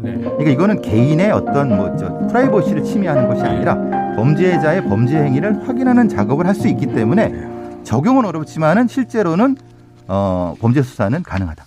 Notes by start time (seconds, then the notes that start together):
0.03 A#2
0.15 A#3 A#4
0.26 A#3 C5
0.37 A#3 A#4
0.49 F3 D5
0.61 A#3 A#4
0.73 A#3
0.87 A#3 A#4
0.98 F3 D5
1.10 A#3 A#4
1.22 A#3
1.36 A#3 A#4
1.47 G#2 F5
1.60 C4 A#4
1.70 G#3 D#5
1.81 C4 A#4
1.93 D#3
2.08 C4 A#4
2.20 G#3
2.32 C4 A#4
2.43 D#3 C5
2.55 C4 A#4
2.66 G#3
2.78 C4 A#4
2.90 F2
3.03 C4 F4
3.15 G3 D#5
3.28 C4 F4
3.40 C3 F5
3.53 C4 F4
3.66 G3
3.82 C4 F4
3.92 C3 G5
4.08 C4 F4
4.24 G3
4.38 C4 F4
4.52 C#2 G5
4.70 C#4 F4
4.85 G#3
5.02 C#4 F4
5.14 G#2 F5
5.33 C#4 F4
5.50 G#3
5.67 C#4 F4
5.85 G#2
6.02 C#4 F4
6.20 G#3
6.39 C#4 F4
6.59 A#1
6.68 F2
6.76 F3
6.85 A#3
6.93 D4
7.01 F4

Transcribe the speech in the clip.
네. 그러니까 이거는 개인의 어떤 뭐 저 프라이버시를 침해하는 것이 네. 아니라 범죄자의 범죄 행위를 확인하는 작업을 할 수 있기 때문에 네. 적용은 어렵지만은 실제로는 어, 범죄 수사는 가능하다.